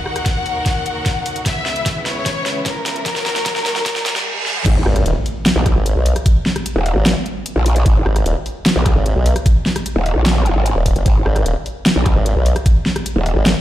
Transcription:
Already playing: D#2 D#3 F#4 A#4 F#5, riser
0.06 cross-stick
0.16 cross-stick, closed hi-hat
0.26 kick, snare, closed hi-hat
0.46 open hi-hat
0.66 kick, snare, closed hi-hat
0.86 closed hi-hat
1.06 kick, snare, closed hi-hat
1.26 open hi-hat
1.36 closed hi-hat
1.46 C#2 C#3 B3 E4 E5, kick, snare, closed hi-hat
1.66 snare
1.76 closed hi-hat
1.86 kick, snare, closed hi-hat
2.06 C#5, snare, open hi-hat
2.26 kick, snare, closed hi-hat
2.46 snare, closed hi-hat
2.66 A#4, kick, snare, closed hi-hat
2.86 snare, open hi-hat
2.96 closed hi-hat
3.06 D#2 D#3 F#4 A#4, kick, snare, closed hi-hat
3.16 snare
3.26 snare
3.36 snare, closed hi-hat
3.46 kick, snare, closed hi-hat
3.56 snare
3.66 snare, open hi-hat
3.76 snare
3.86 kick, snare, closed hi-hat, reverse cymbal
3.96 snare
4.06 snare, closed hi-hat
4.16 snare
4.46 snare
4.56 mid tom
4.66 G#1, kick, closed hi-hat, crash, impact
4.86 G#1, cross-stick
4.96 cross-stick, closed hi-hat
5.06 D#1, closed hi-hat
5.26 open hi-hat
5.46 snare, closed hi-hat
5.56 B1
5.66 kick, cross-stick, closed hi-hat
5.76 G#1
5.86 closed hi-hat
5.96 B1
6.06 open hi-hat
6.16 cross-stick, closed hi-hat
6.26 kick, closed hi-hat
6.46 snare
6.56 cross-stick, closed hi-hat
6.66 closed hi-hat
6.76 D#1
6.86 open hi-hat
6.96 G#1
7.06 snare, closed hi-hat
7.26 closed hi-hat
7.46 closed hi-hat
7.56 A#1
7.66 open hi-hat
7.76 closed hi-hat
7.86 G#1, kick, closed hi-hat
8.06 G#1, cross-stick
8.16 cross-stick, closed hi-hat
8.26 D#1, closed hi-hat
8.46 open hi-hat
8.66 snare, closed hi-hat
8.76 B1
8.86 kick, cross-stick, closed hi-hat
8.96 G#1
9.06 closed hi-hat
9.16 B1
9.26 open hi-hat
9.36 cross-stick, closed hi-hat
9.46 kick, closed hi-hat
9.66 snare
9.76 cross-stick, closed hi-hat
9.86 closed hi-hat
9.96 D#1
10.06 open hi-hat
10.16 A#1
10.26 snare, closed hi-hat
10.46 closed hi-hat
10.56 G#1
10.66 closed hi-hat
10.76 D#1
10.86 kick, open hi-hat
10.96 F#1, closed hi-hat
11.06 G#1, kick, closed hi-hat
11.26 G#1, cross-stick
11.36 cross-stick, closed hi-hat
11.46 D#1, closed hi-hat
11.66 open hi-hat
11.86 snare, closed hi-hat
11.96 B1
12.06 kick, cross-stick, closed hi-hat
12.16 G#1
12.26 closed hi-hat
12.36 B1
12.46 open hi-hat
12.56 cross-stick, closed hi-hat
12.66 kick, closed hi-hat
12.86 snare
12.96 cross-stick, closed hi-hat
13.06 closed hi-hat
13.16 D#1
13.26 open hi-hat
13.36 G#1
13.46 snare, closed hi-hat

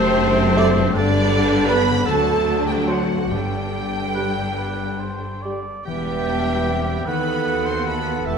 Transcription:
Already playing: F#1 F#2 C3 A3 C4 D4 A4 C5
0.57 A3 D5
0.66 C5
0.76 G2 B4
0.80 B3 C5
0.85 D4
0.89 G4
0.94 G1 G2 D3 G3 B3 D4 D5
1.66 G3 B3 B4 B5
1.89 D3
1.93 C4
1.98 D4
2.02 F#4 A4 A5
2.07 D2 D3 F#3 A3 C4 D4 A5
2.66 G3 G4 G5
2.86 F#3 F#4 C5 F#5
3.13 G2
3.17 B3
3.21 D4
3.26 G4 G5
3.31 G1 G2 D3 G3 B3 D4 G4 G5
4.14 G3 B4
4.57 B4
4.99 C5
5.42 G3 D5
5.85 E1 E2 E3 G3 B3 G4 B4 E5 G5
6.27 D4 E4
6.68 C4 E4 G4
7.06 D#2 D#3 B3 F#4 A4 B4 F#5 B5
7.47 B3
7.66 C4 C5 C6
7.86 B3 F#4 A4 B4 B5
8.24 E1 E2 E3 A3 B3 E4 G4 A4 E5 A5

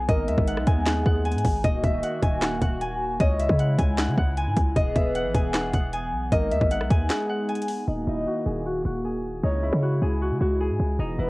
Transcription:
Already playing: E5 F#5 G#5
0.08 G#1 G#3 B3 D#4 A#4 D#5, kick, closed hi-hat
0.28 D#2 E5, closed hi-hat
0.38 G#1, kick
0.47 F#5, closed hi-hat
0.57 B1, cross-stick
0.67 D#2 G#5, kick, closed hi-hat
0.86 G#4 F#5, snare, clap, closed hi-hat
1.06 D#2 F#5, kick
1.25 G#5, closed hi-hat
1.32 G#2, closed hi-hat
1.38 closed hi-hat
1.45 G#1, kick, open hi-hat
1.64 D#1 D#3 A#3 F#4 D#5, kick, closed hi-hat
1.84 D#1 D#5 E5, kick, closed hi-hat
2.03 F#5, closed hi-hat
2.23 D#1 G#5, kick, closed hi-hat
2.42 F#5, cross-stick, snare, clap, closed hi-hat
2.62 D#1 F#5, kick, closed hi-hat
2.81 G#5, closed hi-hat
3.20 C#2 C#3 G#3 E4 C#5 D#5, kick, closed hi-hat
3.40 E5, closed hi-hat
3.49 C#3, kick
3.59 F#5, closed hi-hat
3.79 C#2 G#5, kick, closed hi-hat
3.98 F#5, cross-stick, snare, clap, closed hi-hat
4.08 C#3
4.18 C#2 F#5, kick
4.37 G#5, closed hi-hat
4.47 G#2
4.56 C#2, kick, closed hi-hat
4.76 E1 E3 B3 G#4 D#5, kick, closed hi-hat
4.95 E1 B4 E5, kick, closed hi-hat
5.15 F#5, closed hi-hat
5.25 G#1
5.34 E1 G#5, kick, closed hi-hat
5.54 F#5, cross-stick, snare, clap, closed hi-hat
5.73 E1 F#5, kick, closed hi-hat
5.93 G#5, closed hi-hat
6.12 B1
6.32 G#1 G#3 B3 D#4 A#4 D#5, kick, closed hi-hat
6.51 D#2 E5, closed hi-hat
6.61 G#1, kick
6.71 F#5, closed hi-hat
6.81 B1, cross-stick
6.90 D#2 G#5, kick, closed hi-hat
7.10 G#4 F#5, snare, clap, closed hi-hat
7.29 F#5
7.49 G#5, closed hi-hat
7.55 closed hi-hat
7.62 closed hi-hat
7.68 open hi-hat
7.88 D#1 D#3 A#3 D#4 F#4
8.07 D#1 E4 D#5
8.27 F#4
8.46 D#1 G#4
8.66 F#4
8.85 D#1 F#4
9.05 G#4
9.43 C#2 C#3 G#3 D#4 E4 C#5
9.63 E4
9.73 C#3
9.82 F#4
10.02 C#2 G#4
10.21 F#4
10.31 C#3
10.41 C#2 F#4
10.60 G#4
10.70 G#2
10.80 C#2
10.99 E1 E3 B3 D#4 G#4
11.19 E1 E4 B4

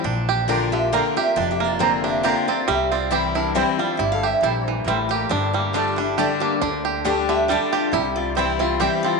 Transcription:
0.04 A#1 A#2 D4
0.29 G4
0.48 D3 A#3 C4 D4 F4 A#4 D5 G5 A#5
0.72 D3 C4 F4 G4 E5
0.92 D3 A#3 C4 F4 A#4 D5 F5 A#5
1.16 C4 F4 G4 E5
1.36 F1 F2 D4 F4 D5
1.51 G4 E5
1.60 A#3
1.64 F4 D5
1.79 D3 A#3 C4 F4 C5 D5 A#5
2.04 D4 G4 E5
2.23 D3 A#3 C4 F4 G4 A#4 D5 F5 A#5
2.48 C4 F4 D5
2.68 C2 C3 G3 G4 E5
2.92 C4 F4 D5
3.11 E3 G3 C4 E4 G4 C5 G5
3.35 D4 E4 A#4
3.55 E3 G3 C4 E4 C5 G5
3.79 G3 C4 E4 F4 D5
3.97 G1 G2 E4 G4 E5
4.12 A4 F5
4.23 G4 E5
4.30 G4
4.41 A#1 A#2 C4 E4 G4 C5 D5 G5
4.64 E3 E4 C5
4.85 A1 A2 G3 C4 E4 A#4 C5 G5
5.09 A#3 G4
5.29 G1 G2 D4 A4
5.53 G3 A#3 G4
5.73 D3 G3 A3 D4 F4 G4 D5 A5
5.96 G3 D4 E4 G4
6.17 D3 G3 A3 D4 G4 D5 A5
6.40 A#3 D4 G4
6.61 D2 D3 D4
6.85 G4
7.05 D3 G3 A3 D4 G4 D5 A5
7.29 D3 G4 E5
7.48 D3 G3 A3 D4 G4 D5 A5
7.72 F4 G4 D5
7.91 C2 C3 E4 G4 E5
8.16 F4 D5
8.35 E3 G3 C4 E4 C5 G5
8.59 E4 F4 D5
8.79 E3 G3 C4 E4 G4 C5 E5 G5
9.03 C4 F4 D5

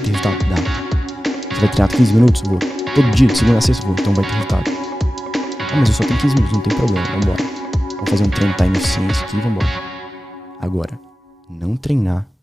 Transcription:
Already playing: C#4 F#4 G#5 B5
0.06 closed hi-hat
0.14 C#4 F#4 C#5
0.23 C#4 F#4 C#5, closed hi-hat
0.32 cross-stick
0.40 kick, closed hi-hat
0.57 snare, closed hi-hat
0.66 C#4 F#4 C#5, kick, cross-stick
0.74 open hi-hat
0.91 kick, closed hi-hat
1.09 closed hi-hat
1.26 snare, closed hi-hat
1.34 cross-stick
1.43 closed hi-hat
1.51 C#4 F#4 C#5
1.60 closed hi-hat
1.68 cross-stick
1.77 kick, closed hi-hat
1.94 snare, closed hi-hat
2.11 open hi-hat
2.19 cross-stick
2.28 kick, closed hi-hat
2.45 closed hi-hat
2.53 cross-stick
2.62 snare, closed hi-hat
2.70 cross-stick
2.79 closed hi-hat
2.87 C#4 F#4 C#5
2.96 C#4 F#4 C#5, closed hi-hat
3.05 cross-stick
3.13 kick, closed hi-hat
3.30 snare, closed hi-hat
3.38 C#4 F#4 C#5, kick, cross-stick
3.47 open hi-hat
3.64 kick, closed hi-hat
3.81 closed hi-hat
3.98 snare, closed hi-hat
4.07 cross-stick
4.15 closed hi-hat
4.23 C#4 F#4 C#5
4.32 closed hi-hat
4.41 cross-stick
4.50 kick, closed hi-hat
4.67 snare, closed hi-hat
4.84 open hi-hat
4.92 cross-stick
5.01 kick, closed hi-hat
5.18 closed hi-hat
5.26 cross-stick
5.35 snare, closed hi-hat
5.43 cross-stick
5.52 closed hi-hat
5.60 C#4 F#4 C#5
5.69 C#4 F#4 C#5, closed hi-hat
5.77 cross-stick
5.86 kick, closed hi-hat
6.03 snare, closed hi-hat
6.11 C#4 F#4 C#5, kick, cross-stick
6.20 open hi-hat
6.37 kick, closed hi-hat
6.54 closed hi-hat
6.71 snare, closed hi-hat
6.80 cross-stick
6.88 closed hi-hat
6.96 C#4 F#4 C#5
7.05 closed hi-hat
7.14 cross-stick
7.22 kick, closed hi-hat
7.39 snare, closed hi-hat
7.56 open hi-hat
7.65 cross-stick
7.73 kick, closed hi-hat
7.90 closed hi-hat
7.99 cross-stick
8.07 snare, closed hi-hat
8.16 cross-stick
8.24 kick, closed hi-hat
8.33 C#4 F#4 C#5
8.41 C#4 F#4 C#5, closed hi-hat
8.50 cross-stick
8.59 kick, closed hi-hat
8.76 snare, closed hi-hat
8.84 C#4 F#4 C#5, kick, cross-stick
8.93 open hi-hat
9.09 C#4 F#4 C#5, kick
9.61 C#4 F#4 C#5, kick

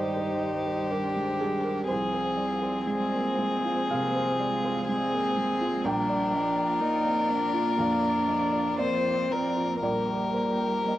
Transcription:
Already playing: G2 D#3 G3 G#3 D#4 G4 C5 D5
0.17 C5
0.41 D#3 D5
0.67 C5
0.91 G3 D4 A#4
1.16 G#3
1.40 G3 G#4
1.64 G4 A#4
1.88 C2 F3 C4 F4 G#4 C5
2.14 C5
2.37 G3 D5
2.62 C5
2.86 G#3 G#4
3.13 A#3
3.38 G#3
3.65 F4
3.90 C3 A#3 F5
4.16 C5
4.40 G#3 D5
4.65 C5
4.88 G#3 C4 G#4
5.13 A#3
5.37 G#3
5.61 F4
5.84 A#1 G3 A#3 D4 F4 A#4 D5 G5
6.10 D5
6.33 F3 D#5
6.57 D5
6.80 A#3 D#4
7.05 C4
7.30 A#3 D4
7.54 F4
7.78 F2 A#3 D4 F5
8.03 D5
8.27 F3 D#5
8.53 D5
8.79 A#3 C4 C5 D5
9.05 C4
9.31 A#3 A#4
9.56 F4
9.82 A#1 G3 A#3 G4 A#4 D5
10.09 A#4
10.34 C5
10.60 A#4
10.86 A#3 D#5

